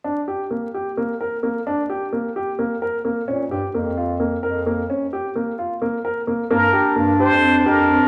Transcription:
X:1
M:7/8
L:1/16
Q:1/4=130
K:Gm
V:1 name="Muted trumpet"
z12 z2 | z12 z2 | z12 z2 | z12 z2 |
B4 z2 c4 B4 |]
V:2 name="Clarinet"
z12 z2 | z12 z2 | z12 z2 | z12 z2 |
D12- D2 |]
V:3 name="Grand piano"
D2 G2 B,2 G2 B,2 B2 B,2 | D2 G2 B,2 G2 B,2 B2 B,2 | _D2 G2 B,2 F2 B,2 B2 B,2 | _D2 G2 B,2 F2 B,2 B2 B,2 |
B,2 G2 B,2 G2 C2 G2 C2 |]
V:4 name="Bass clarinet" clef=bass
z12 z2 | z12 z2 | B,,2 G,, z F,,6 F,,4 | z12 z2 |
G,,2 z2 G,,3 F,,3 F,,3 G,, |]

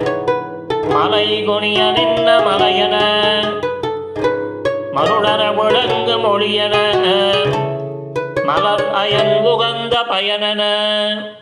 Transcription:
X:1
M:3/4
L:1/16
Q:1/4=72
K:F#dor
V:1 name="Lute"
c B2 A G4 F E E G | F2 G A G B A2 B2 c2 | d c2 B A4 G F2 G | [K:A] A3 B c d c2 e4 |]
V:2 name="Lute" clef=bass
[G,,E,B,]4 [G,,E,B,]8 | [F,,A,C]8 [G,,^E,C]4 | [A,,F,C]4 [A,,F,C]8 | [K:A] [C,E,A,]8 [C,=G,A,]4 |]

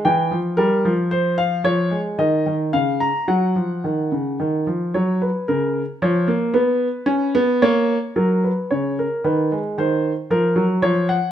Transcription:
X:1
M:3/4
L:1/8
Q:1/4=112
K:F#
V:1 name="Grand piano"
=g2 _B2 =c =f | c2 d2 e a | f4- f z | c B A2 c2 |
B4 c2 | A B c A B2 | ^B2 A2 c f |]
V:2 name="Grand piano" clef=bass
=E, ^E, =G, E,3 | E, G, D, D, C,2 | F, E, D, C, D, E, | F,2 C,2 E, A, |
B,2 C B, A,2 | F,2 C,2 D, G, | D,2 E, F, E,2 |]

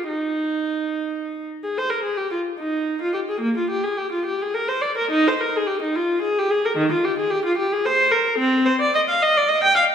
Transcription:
X:1
M:3/4
L:1/16
Q:1/4=108
K:Eb
V:1 name="Viola"
E8- E2 z A | c B A G F2 E3 F G A | B, F G A G F G A B c d B | E c B A G E F2 A G A B |
E, F G A G F G A c2 B2 | C2 c d e f e d e g f2 |]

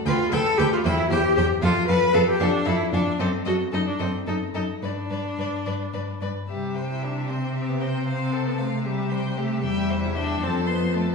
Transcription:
X:1
M:6/8
L:1/16
Q:3/8=76
K:C
V:1 name="Violin"
g2 g2 g2 g2 g2 g2 | f2 f2 f2 f2 f2 f2 | ^d2 d2 d2 d2 d2 d2 | d2 d2 d2 d2 d2 d2 |
e2 g2 e2 g2 e2 g2 | f2 a2 f2 e2 g2 e2 | g2 e2 g2 a2 c'2 a2 |]
V:2 name="Violin"
B2 B2 B2 c2 c2 c2 | A2 A2 A2 A2 A2 A2 | A2 A2 A2 A2 A2 A2 | B2 B2 B2 B2 B2 B2 |
G2 c2 G2 c2 G2 c2 | c2 A2 c2 G2 c2 G2 | e2 c2 e2 A2 c2 A2 |]
V:3 name="Viola"
F2 A2 G F E2 G2 G2 | F2 B2 A G D2 E2 D2 | C2 ^F2 ^D =D C2 ^D2 D2 | D8- D2 z2 |
G,3 E D2 C3 B, C2 | C3 B, A,2 G,4 A,2 | G,3 E D2 C2 B,2 A,2 |]
V:4 name="Cello" clef=bass
D,,2 D,,2 D,,2 E,,2 E,,2 E,,2 | F,,2 F,,2 F,,2 F,,2 F,,2 F,,2 | ^F,,2 F,,2 F,,2 F,,2 F,,2 F,,2 | G,,2 G,,2 G,,2 G,,2 G,,2 G,,2 |
C,12- | C,12 | E,,6 F,,6 |]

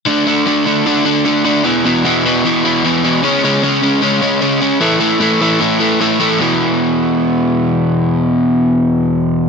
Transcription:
X:1
M:4/4
L:1/8
Q:1/4=152
K:Emix
V:1 name="Overdriven electric guitar" clef=bass
[D,A,D] [D,A,D] [D,A,D] [D,A,D] [D,A,D] [D,A,D] [D,A,D] [D,A,D] | [E,,B,,E,] [E,,B,,E,] [E,,B,,E,] [E,,B,,E,] [E,,B,,E,] [E,,B,,E,] [E,,B,,E,] [E,,B,,E,] | [C,G,C] [C,G,C] [C,G,C] [C,G,C] [C,G,C] [C,G,C] [C,G,C] [C,G,C] | [A,,E,A,] [A,,E,A,] [A,,E,A,] [A,,E,A,] [A,,E,A,] [A,,E,A,] [A,,E,A,] [A,,E,A,] |
[E,,B,,E,]8- | [E,,B,,E,]8 |]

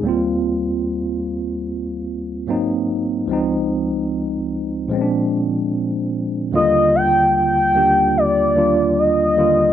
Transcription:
X:1
M:4/4
L:1/16
Q:1/4=74
K:Ebmix
V:1 name="Soft synth lead"
z16 | z16 | [K:Eb] e2 g2 g4 d4 e4 |]
V:2 name="Tine electric piano"
[E,,G,B,CF]12 [A,,_G,B,CE]4 | [D,,F,A,CE]8 [B,,F,A,CD=D]8 | [K:Eb] [E,,D,_G,=G,B,F]4- [E,,D,_G,=G,B,F] z [E,,G,B,DG]4 [E,,G,B,DF]4 [E,,D,G,B,F]2 |]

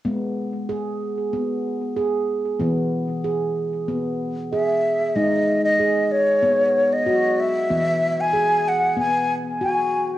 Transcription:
X:1
M:4/4
L:1/16
Q:"Swing 16ths" 1/4=94
K:G#m
V:1 name="Flute"
z16 | z12 e4 | d3 d3 c4- c d3 e2- | e3 g3 f2 g2 z2 g3 z |]
V:2 name="Handpan"
B,4 G4 B,4 G4 | B,4 G4 B,4 G4 | D4 G4 B,4 F4 | B,4 G4 B,4 F4 |]
V:3 name="Handpan" clef=bass
G,16 | E,16 | G,16 | E,16 |]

